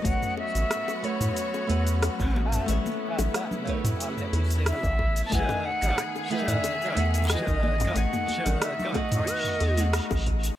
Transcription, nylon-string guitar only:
X:1
M:4/4
L:1/16
Q:1/4=91
K:Alyd
V:1 name="Nylon-string guitar"
[A,FBc]6 [A,FBc]4 [A,FBf]6 | [A,FBe]6 [A,FBc]8- [A,FBc]2 | [A,DGf]6 [D,A,Gf]4 [D,A,Gf]6 | [A,DGg]6 [A,DGf]4- [A,DGf] [A,DGf]4- [A,DGf] |]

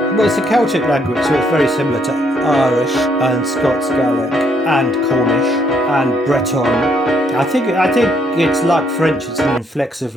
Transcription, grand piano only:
X:1
M:4/4
L:1/16
Q:1/4=175
K:D#phr
V:1 name="Grand piano"
[CEFBd]2 [CEFBd]6- [CEFBd] [CEFBd] z3 [CEFBd] [CDFAg] [CDFAf]- | [CDFAf]2 [CDFAd]8- [CDFAd] [CDFAd]2 [CDFAd]3- | [CDFAd]2 [CDFAd]6- [CDFAd] [CDFAd] [CDFAd]3 [CDFAd]3 | z2 [CEFBd]8- [CEFBd] [CEFBd]2 [CEFBd]3- |
[CEFBd]2 [CEFBd]6- [CEFBd] [CEFBd] z3 [CEFBd] [CDFAg] [CDFAf]- | [CDFAf]2 [CDFAd]8- [CDFAd] [CDFAd]2 [CDFAd]3- | [CDFAd]2 [CDFAd]6- [CDFAd] [CDFAd] z3 [CDFAd] [CDFAg] z |]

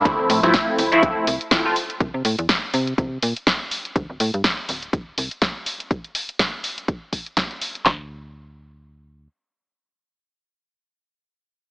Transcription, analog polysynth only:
X:1
M:4/4
L:1/16
Q:"Swing 16ths" 1/4=123
K:Dm
V:1 name="Analog polysynth"
[F,A,CE]3 [F,A,CE]4 [F,A,CE]3 z2 [F,A,CE] [F,A,CF] z2 | z16 | z16 | z16 |
z16 | z16 |]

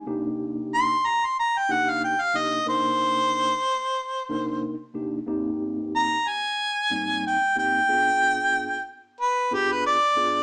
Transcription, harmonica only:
X:1
M:4/4
L:1/16
Q:"Swing 16ths" 1/4=92
K:Cm
V:1 name="Harmonica"
z4 c'2 b c' b g ^f =f g f e2 | c12 z4 | z4 b2 a6 g2 g2- | g6 z2 =B2 G B d4 |]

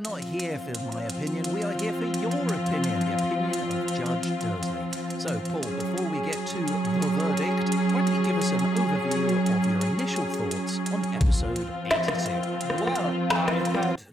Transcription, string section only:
X:1
M:4/4
L:1/8
Q:"Swing 16ths" 1/4=172
K:Fphr
V:1 name="String section"
[F,CF]8- | [F,CF]8- | [F,CF]8- | [F,CF]8 |
[G,DA]8- | [G,DA]8- | [G,DA]8- | [G,DA]8 |
[F,CF]8- | [F,CF]8 |]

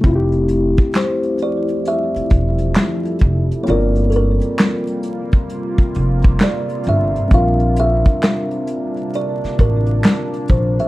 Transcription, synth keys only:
X:1
M:4/4
L:1/8
Q:"Swing 16ths" 1/4=66
K:F
V:1 name="Synth keys"
[A,CEFG]8 | [B,CFB]8 | [CDFB]8 |]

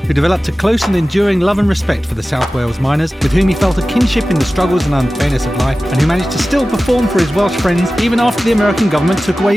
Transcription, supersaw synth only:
X:1
M:4/4
L:1/8
Q:1/4=151
K:Em
V:1 name="Supersaw synth"
z8 | z8 | [B,DFGd]3 [B,DFGd]4 [B,DFGe] | [B,DFGd]3 [B,DFGd]4 [B,DFGe] |
[B,EFGd]3 [B,EFGd]4 [B,EFGe] | [B,EFGd]3 [B,EFGd]4 [B,^DFAf] |]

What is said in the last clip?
who developed a close and enduring love and respect for the South Wales miners, with whom he felt a kinship in the struggles and unfairness of life, and who managed to still perform for his Welsh friends even after the American government took away